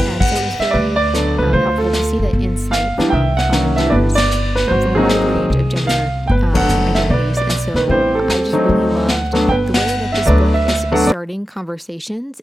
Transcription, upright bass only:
Already playing: G1
0.59 muted upright bass stroke
0.74 D2
1.39 C#2
1.54 D2
2.19 F#1
2.33 G1
2.99 muted upright bass stroke
3.13 C2
3.92 G1
4.70 G#1
5.36 A1
5.50 C2
6.30 G1
6.69 F#1
7.10 B1
7.74 B1
7.89 A1
8.28 D#2
8.69 D2
9.48 G1
10.28 D2
11.07 G1

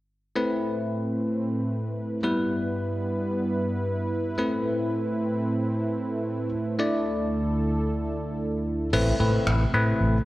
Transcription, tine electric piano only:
0.36 A3 C4 E4 B4
2.23 G3 B3 E4 B4
4.38 A3 C4 E4 B4
6.79 A3 D4 E4 D5
8.93 A3 C4 E4 B4
9.20 A3 C4 E4 B4
9.74 A3 C4 E4 B4

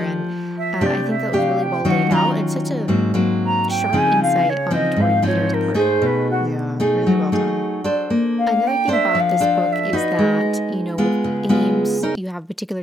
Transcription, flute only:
0.58 E5
0.86 D5
1.10 E5
1.38 F5
1.63 G5
1.90 F#5
2.14 A#5
3.45 A#5
3.70 G5
3.98 G#5
4.22 F5
4.50 C#5
4.74 D#5
5.01 F5
5.26 C#5
5.54 A#4
5.77 C5
6.06 B4
6.30 F#4
8.39 F5
8.67 G5
8.92 E5
9.20 F5
9.73 E5
9.96 D#5

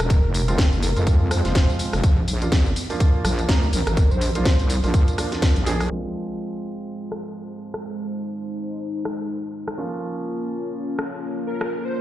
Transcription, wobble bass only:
0.00 D#1
0.24 F1
0.72 F#1
0.96 F2
1.45 F1
1.93 F1
2.04 A#1
2.28 A#1
3.24 A#1
3.49 D2
3.73 A#1
3.87 G#1
4.11 A#1
4.59 C2
4.84 A#1
5.56 A#1

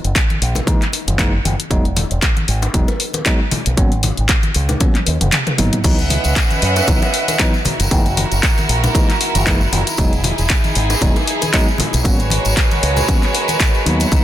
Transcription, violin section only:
5.84 C#4 B4 D#5 E5 F#5
7.66 E4 F#4 A#4
9.99 D#4 G#4
12.06 G#3 F#4 A#4 B4 C#5
14.11 C#4 D#5 E5 F#5

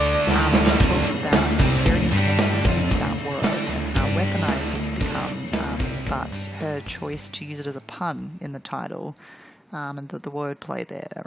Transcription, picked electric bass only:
Already playing: D2
0.27 D2
0.52 D2
0.80 D2
1.05 muted picked electric bass stroke
1.32 D2
1.60 C2
1.86 D2
2.12 G2
2.65 F2
2.91 D2
3.42 D3
3.68 D2
3.96 G2
4.47 D2
4.74 D2
5.01 D2
5.26 muted picked electric bass stroke
5.52 D2
5.79 C2
6.06 D2
6.31 G2
6.86 F2
7.13 G2
7.65 A2
8.18 D2
8.44 F2
8.70 A2

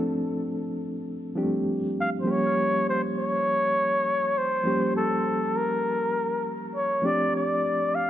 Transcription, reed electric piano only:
Already playing: F3 A3 C4 D4 A4
1.36 F3 G3 C4 D4 G4
1.43 A3
2.24 F3 G3 A#3 C#4 G4
4.64 F3 G3 A#3 C#4 G4
7.02 F3 A3 C4 D4 G4

